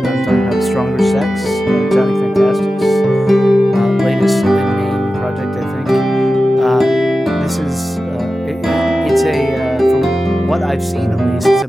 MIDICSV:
0, 0, Header, 1, 2, 480
1, 0, Start_track
1, 0, Tempo, 465477
1, 273, Time_signature, 3, 2, 24, 8
1, 11986, End_track
2, 0, Start_track
2, 0, Title_t, "Steel-string acoustic guitar"
2, 0, Program_c, 0, 25
2, 0, Note_on_c, 0, 48, 59
2, 0, Note_on_c, 0, 64, 46
2, 0, Note_on_c, 0, 67, 42
2, 34, Note_on_c, 0, 60, 54
2, 47, Note_on_c, 0, 71, 82
2, 245, Note_off_c, 0, 48, 0
2, 246, Note_off_c, 0, 60, 0
2, 253, Note_off_c, 0, 64, 0
2, 281, Note_on_c, 0, 40, 56
2, 287, Note_on_c, 0, 55, 43
2, 293, Note_off_c, 0, 67, 0
2, 297, Note_on_c, 0, 59, 43
2, 525, Note_off_c, 0, 71, 0
2, 530, Note_on_c, 0, 69, 75
2, 531, Note_off_c, 0, 55, 0
2, 535, Note_on_c, 0, 55, 53
2, 776, Note_off_c, 0, 59, 0
2, 780, Note_on_c, 0, 59, 35
2, 1004, Note_off_c, 0, 69, 0
2, 1012, Note_off_c, 0, 55, 0
2, 1016, Note_on_c, 0, 55, 57
2, 1017, Note_on_c, 0, 69, 75
2, 1246, Note_off_c, 0, 69, 0
2, 1252, Note_on_c, 0, 71, 80
2, 1482, Note_off_c, 0, 55, 0
2, 1484, Note_off_c, 0, 71, 0
2, 1486, Note_on_c, 0, 55, 58
2, 1501, Note_on_c, 0, 69, 86
2, 1716, Note_off_c, 0, 55, 0
2, 1719, Note_off_c, 0, 40, 0
2, 1720, Note_on_c, 0, 50, 65
2, 1722, Note_off_c, 0, 59, 0
2, 1727, Note_on_c, 0, 55, 42
2, 1734, Note_on_c, 0, 59, 44
2, 1960, Note_off_c, 0, 55, 0
2, 1962, Note_off_c, 0, 59, 0
2, 1964, Note_on_c, 0, 55, 54
2, 1970, Note_on_c, 0, 67, 88
2, 2416, Note_off_c, 0, 67, 0
2, 2426, Note_off_c, 0, 55, 0
2, 2430, Note_on_c, 0, 55, 52
2, 2431, Note_on_c, 0, 67, 78
2, 2440, Note_off_c, 0, 69, 0
2, 2666, Note_off_c, 0, 55, 0
2, 2670, Note_on_c, 0, 55, 49
2, 2893, Note_off_c, 0, 55, 0
2, 2897, Note_on_c, 0, 55, 62
2, 2903, Note_on_c, 0, 69, 78
2, 3132, Note_on_c, 0, 48, 61
2, 3140, Note_off_c, 0, 67, 0
2, 3142, Note_off_c, 0, 50, 0
2, 3364, Note_off_c, 0, 55, 0
2, 3368, Note_on_c, 0, 55, 57
2, 3392, Note_on_c, 0, 67, 86
2, 3842, Note_off_c, 0, 55, 0
2, 3846, Note_on_c, 0, 55, 58
2, 3859, Note_off_c, 0, 69, 0
2, 3865, Note_off_c, 0, 67, 0
2, 3871, Note_on_c, 0, 65, 71
2, 4105, Note_off_c, 0, 65, 0
2, 4117, Note_on_c, 0, 64, 81
2, 4330, Note_off_c, 0, 55, 0
2, 4334, Note_on_c, 0, 55, 62
2, 4343, Note_off_c, 0, 64, 0
2, 4356, Note_on_c, 0, 64, 73
2, 4546, Note_off_c, 0, 48, 0
2, 4564, Note_on_c, 0, 43, 67
2, 4572, Note_on_c, 0, 50, 45
2, 4576, Note_off_c, 0, 55, 0
2, 4580, Note_on_c, 0, 59, 45
2, 4585, Note_on_c, 0, 62, 44
2, 4587, Note_off_c, 0, 64, 0
2, 4600, Note_on_c, 0, 67, 76
2, 4801, Note_off_c, 0, 50, 0
2, 4813, Note_on_c, 0, 50, 54
2, 5053, Note_off_c, 0, 62, 0
2, 5065, Note_on_c, 0, 62, 40
2, 5289, Note_off_c, 0, 50, 0
2, 5301, Note_on_c, 0, 50, 54
2, 5536, Note_off_c, 0, 59, 0
2, 5549, Note_on_c, 0, 59, 42
2, 5778, Note_off_c, 0, 50, 0
2, 5790, Note_on_c, 0, 50, 62
2, 5993, Note_off_c, 0, 43, 0
2, 6004, Note_off_c, 0, 59, 0
2, 6004, Note_off_c, 0, 62, 0
2, 6032, Note_off_c, 0, 50, 0
2, 6037, Note_on_c, 0, 48, 59
2, 6040, Note_off_c, 0, 67, 0
2, 6045, Note_on_c, 0, 52, 45
2, 6051, Note_on_c, 0, 55, 43
2, 6060, Note_on_c, 0, 60, 45
2, 6072, Note_on_c, 0, 67, 97
2, 6537, Note_off_c, 0, 60, 0
2, 6542, Note_on_c, 0, 60, 40
2, 6776, Note_off_c, 0, 60, 0
2, 6780, Note_on_c, 0, 60, 40
2, 7011, Note_off_c, 0, 67, 0
2, 7015, Note_on_c, 0, 64, 87
2, 7451, Note_off_c, 0, 48, 0
2, 7456, Note_off_c, 0, 52, 0
2, 7482, Note_on_c, 0, 41, 61
2, 7483, Note_off_c, 0, 60, 0
2, 7484, Note_off_c, 0, 64, 0
2, 7487, Note_off_c, 0, 55, 0
2, 7488, Note_on_c, 0, 62, 79
2, 7495, Note_on_c, 0, 53, 47
2, 7501, Note_on_c, 0, 57, 43
2, 7719, Note_off_c, 0, 62, 0
2, 7723, Note_on_c, 0, 60, 68
2, 8200, Note_off_c, 0, 57, 0
2, 8212, Note_on_c, 0, 57, 44
2, 8435, Note_off_c, 0, 57, 0
2, 8448, Note_on_c, 0, 57, 48
2, 8882, Note_off_c, 0, 41, 0
2, 8887, Note_off_c, 0, 57, 0
2, 8889, Note_off_c, 0, 53, 0
2, 8905, Note_on_c, 0, 64, 96
2, 8911, Note_off_c, 0, 60, 0
2, 8920, Note_on_c, 0, 40, 72
2, 8925, Note_on_c, 0, 52, 49
2, 8934, Note_on_c, 0, 58, 47
2, 8939, Note_on_c, 0, 60, 52
2, 9140, Note_off_c, 0, 58, 0
2, 9152, Note_on_c, 0, 58, 46
2, 9370, Note_off_c, 0, 64, 0
2, 9375, Note_on_c, 0, 67, 88
2, 9615, Note_off_c, 0, 67, 0
2, 9625, Note_on_c, 0, 69, 97
2, 9860, Note_off_c, 0, 60, 0
2, 9864, Note_on_c, 0, 60, 47
2, 10092, Note_off_c, 0, 69, 0
2, 10096, Note_on_c, 0, 67, 75
2, 10307, Note_off_c, 0, 58, 0
2, 10312, Note_off_c, 0, 52, 0
2, 10320, Note_off_c, 0, 40, 0
2, 10324, Note_on_c, 0, 41, 64
2, 10334, Note_off_c, 0, 67, 0
2, 10344, Note_on_c, 0, 65, 85
2, 10573, Note_on_c, 0, 55, 42
2, 10806, Note_off_c, 0, 60, 0
2, 10810, Note_on_c, 0, 60, 38
2, 11297, Note_on_c, 0, 45, 55
2, 11526, Note_off_c, 0, 45, 0
2, 11530, Note_on_c, 0, 47, 62
2, 11550, Note_off_c, 0, 65, 0
2, 11755, Note_off_c, 0, 41, 0
2, 11758, Note_off_c, 0, 60, 0
2, 11779, Note_off_c, 0, 47, 0
2, 11783, Note_on_c, 0, 48, 65
2, 11806, Note_on_c, 0, 67, 94
2, 11986, Note_off_c, 0, 48, 0
2, 11986, Note_off_c, 0, 55, 0
2, 11986, Note_off_c, 0, 67, 0
2, 11986, End_track
0, 0, End_of_file